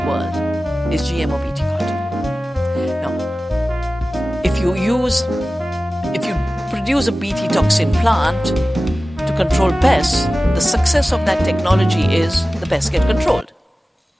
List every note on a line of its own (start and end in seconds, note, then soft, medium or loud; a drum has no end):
0.00 0.61 F2 medium
0.00 0.19 G#3 medium
0.00 0.19 C4 medium
0.00 0.20 D#4 medium
0.00 0.19 F4 medium
0.00 0.20 G4 medium
0.00 0.20 F5 medium
0.21 0.32 F4 medium
0.21 0.34 F5 medium
0.21 open hi-hat soft
0.32 0.51 G#3 soft
0.32 0.51 C4 soft
0.32 0.62 D#4 medium
0.32 0.52 D#4 soft
0.32 0.52 G#4 medium
0.32 0.66 D#5 medium
0.32 closed hi-hat soft
0.53 open hi-hat soft
0.64 1.44 C#2 medium
0.64 0.94 D4 medium
0.64 0.94 D5 medium
0.64 open hi-hat soft
0.85 0.96 G#3 medium
0.85 0.96 B3 medium
0.85 0.96 D4 medium
0.85 0.96 F4 medium
0.96 1.26 B3 medium
0.96 1.30 B4 medium
0.96 closed hi-hat soft
1.16 1.27 G#3 medium
1.16 1.28 B3 medium
1.16 1.28 D4 medium
1.16 1.28 F4 medium
1.16 open hi-hat soft
1.28 1.58 C#4 medium
1.28 1.61 C#5 medium
1.28 open hi-hat soft
1.48 1.60 C#3 medium
1.59 2.20 F#2 medium
1.59 1.78 D#4 medium
1.59 1.78 D#5 medium
1.59 open hi-hat soft
1.78 1.91 G#3 medium
1.78 1.91 A#3 medium
1.78 1.91 C#4 medium
1.78 2.08 F4 medium
1.78 1.92 F4 medium
1.78 2.09 F5 medium
1.78 snare medium
1.78 ride medium
2.10 2.23 G#3 medium
2.10 2.23 A#3 medium
2.10 2.23 C#4 medium
2.10 2.23 D#4 medium
2.10 2.22 F4 medium
2.10 2.22 F5 medium
2.10 open hi-hat soft
2.23 2.53 C3 medium
2.23 2.53 C#4 medium
2.23 2.56 C#5 medium
2.23 closed hi-hat soft
2.44 open hi-hat soft
2.54 3.47 F2 medium
2.54 2.84 C4 medium
2.54 2.88 C5 medium
2.54 open hi-hat soft
2.75 2.86 A3 medium
2.75 2.86 C4 medium
2.75 2.87 D#4 medium
2.75 2.87 F#4 medium
2.87 3.17 D#4 medium
2.87 3.20 D#5 medium
2.87 closed hi-hat soft
3.06 3.17 A3 medium
3.06 3.17 C4 medium
3.06 3.18 D#4 medium
3.06 3.18 F4 medium
3.06 open hi-hat soft
3.17 3.48 C4 medium
3.17 3.51 C5 medium
3.17 closed hi-hat soft
3.38 open hi-hat soft
3.50 4.41 A#1 medium
3.50 3.68 D#4 medium
3.50 3.68 D#5 medium
3.50 open hi-hat soft
3.68 3.99 F4 medium
3.82 closed hi-hat soft
4.01 4.12 F4 medium
4.01 4.13 F5 medium
4.01 kick soft
4.01 open hi-hat soft
4.13 4.31 G#3 medium
4.13 4.31 C4 medium
4.13 4.31 C#4 medium
4.13 4.43 D#4 medium
4.13 4.32 F4 medium
4.13 4.46 D#5 medium
4.13 closed hi-hat medium
4.33 open hi-hat soft
4.44 5.04 C2 medium
4.44 4.92 G#3 medium
4.44 4.92 A#3 medium
4.44 4.74 C#4 medium
4.44 4.93 E4 medium
4.44 4.93 G4 medium
4.44 4.75 C#5 medium
4.44 open hi-hat soft
4.76 5.06 C4 medium
4.76 5.08 C5 medium
4.76 closed hi-hat soft
5.08 5.38 E2 medium
5.08 5.38 C4 medium
5.08 5.38 C5 medium
5.08 open hi-hat soft
5.19 snare soft
5.28 5.39 G#3 medium
5.28 5.39 C4 medium
5.28 5.39 D#4 medium
5.28 5.39 G#4 medium
5.28 snare soft
5.40 5.99 F2 medium
5.40 5.58 D#4 medium
5.40 5.60 D#5 medium
5.40 open hi-hat soft
5.59 5.89 F4 medium
5.59 5.91 F5 medium
5.72 closed hi-hat soft
5.90 6.02 F4 medium
5.90 6.03 F5 medium
5.90 open hi-hat soft
6.03 6.33 C3 medium
6.03 6.20 G#3 medium
6.03 6.21 C4 medium
6.03 6.21 D#4 medium
6.03 6.21 G4 medium
6.03 6.24 D#5 medium
6.03 closed hi-hat soft
6.22 6.93 F4 medium
6.22 6.95 F5 medium
6.22 snare medium
6.22 ride medium
6.35 6.94 C2 medium
6.46 snare soft
6.57 snare soft
6.67 closed hi-hat soft
6.87 open hi-hat soft
6.98 7.28 F2 medium
6.98 7.15 G#3 medium
6.98 7.15 C4 medium
6.98 7.16 D#4 medium
6.98 7.16 G4 medium
6.98 open hi-hat soft
7.30 7.60 A#2 medium
7.30 7.47 D#4 medium
7.30 7.50 D#5 medium
7.30 ride medium
7.49 7.60 F3 medium
7.49 7.60 C4 medium
7.49 7.60 C#4 medium
7.49 7.79 D#4 medium
7.49 7.60 D#4 medium
7.49 7.61 G#4 medium
7.49 snare medium
7.49 ride medium
7.61 7.91 G#2 medium
7.61 hi-hat pedal medium
7.81 7.91 F3 medium
7.81 7.92 C4 medium
7.81 7.92 C#4 medium
7.81 7.92 D#4 medium
7.81 7.92 G#4 medium
7.81 ride soft
7.92 8.23 D#2 medium
7.92 8.02 F4 medium
7.92 8.04 F5 loud
7.92 hi-hat pedal medium
7.92 ride medium
8.12 8.72 C4 medium
8.12 8.72 C5 medium
8.12 snare medium
8.12 ride soft
8.23 8.54 G#1 medium
8.23 ride medium
8.43 8.54 F#3 medium
8.43 8.54 A3 medium
8.43 8.55 C4 medium
8.43 8.55 D#4 medium
8.43 8.55 G#4 medium
8.55 8.86 C2 medium
8.55 hi-hat pedal medium
8.55 ride medium
8.75 8.86 F#3 medium
8.75 8.86 A3 medium
8.75 8.86 C4 medium
8.75 8.86 D#4 medium
8.75 8.86 F#4 medium
8.75 snare soft
8.75 ride soft
8.87 9.17 D#2 medium
8.87 ride medium
9.18 9.48 C#2 medium
9.18 9.47 D#4 medium
9.18 9.51 D#5 medium
9.18 ride medium
9.49 9.80 C2 medium
9.49 9.67 F3 medium
9.49 9.67 C4 medium
9.49 9.68 C#4 medium
9.49 9.68 D#4 medium
9.49 9.68 F4 medium
9.49 9.68 G#4 medium
9.49 9.68 F5 medium
9.49 hi-hat pedal medium
9.49 ride medium
9.69 9.99 F#4 medium
9.69 10.02 F#5 loud
9.69 ride soft
9.80 9.91 D#2 medium
9.80 9.99 F3 medium
9.80 9.98 C4 medium
9.80 9.99 C#4 medium
9.80 9.99 D#4 medium
9.80 9.99 F4 medium
9.80 hi-hat pedal medium
9.80 ride medium
9.91 10.01 C#2 medium
10.01 10.12 C2 medium
10.01 10.06 F4 medium
10.01 10.07 F5 medium
10.01 ride soft
10.12 10.23 A#1 medium
10.12 10.30 F3 medium
10.12 10.30 A#3 medium
10.12 10.30 C4 medium
10.12 10.30 D4 medium
10.12 10.31 F4 medium
10.12 10.30 G#4 medium
10.12 10.31 F5 loud
10.12 ride medium
10.23 10.32 G#1 medium
10.32 10.43 F1 medium
10.32 10.61 D4 medium
10.32 10.62 D5 medium
10.32 snare soft
10.44 10.62 C2 medium
10.44 10.61 F3 medium
10.44 10.62 A#3 medium
10.44 10.62 C4 medium
10.44 10.62 D4 medium
10.44 10.62 G#4 medium
10.64 10.70 F#4 medium
10.64 10.69 F#5 medium
10.64 muted upright bass stroke soft
10.64 snare medium
10.76 11.06 D2 medium
10.76 11.00 F4 medium
10.76 11.00 F5 medium
10.76 snare medium
10.76 hi-hat pedal medium
10.95 kick medium
10.95 crash medium
11.08 11.38 D#2 medium
11.08 11.26 D#4 medium
11.08 11.26 D#5 medium
11.26 11.57 D#4 medium
11.26 11.57 D#5 medium
11.26 snare medium
11.26 ride medium
11.38 11.70 F2 medium
11.38 11.56 F#3 medium
11.38 11.57 A#3 medium
11.38 11.57 C#4 medium
11.38 11.57 D#4 medium
11.38 11.57 F4 medium
11.38 hi-hat pedal medium
11.58 snare soft
11.58 ride soft
11.70 12.01 G#2 loud
11.70 11.88 F#3 medium
11.70 11.88 A#3 medium
11.70 11.88 C#4 medium
11.70 11.88 D#4 medium
11.70 11.88 F4 medium
11.70 11.89 F#4 medium
11.70 11.91 F#5 medium
11.70 hi-hat pedal medium
11.70 ride medium
11.90 12.50 E4 medium
11.90 12.49 E5 medium
11.90 snare medium
11.90 ride soft
12.02 12.33 F#2 medium
12.02 12.19 F#3 medium
12.02 12.19 A#3 medium
12.02 12.20 C#4 medium
12.02 12.20 E4 medium
12.02 12.20 G#4 medium
12.02 ride medium
12.21 snare medium
12.33 12.64 E2 medium
12.33 hi-hat pedal medium
12.33 ride medium
12.44 snare soft
12.53 snare soft
12.53 ride soft
12.65 12.96 C#2 medium
12.65 ride medium
12.84 snare medium
12.96 13.27 B1 medium
12.96 13.14 F#3 medium
12.96 13.14 B3 medium
12.96 13.14 C#4 medium
12.96 13.14 D#4 medium
12.96 13.15 A#4 medium
12.96 13.15 D#5 loud
12.96 ride medium
13.15 13.26 D#4 medium
13.15 13.27 D#5 medium
13.15 snare soft
13.27 13.41 A#1 medium
13.27 13.41 F4 medium
13.27 13.41 F5 loud
13.27 hi-hat pedal medium
13.27 ride medium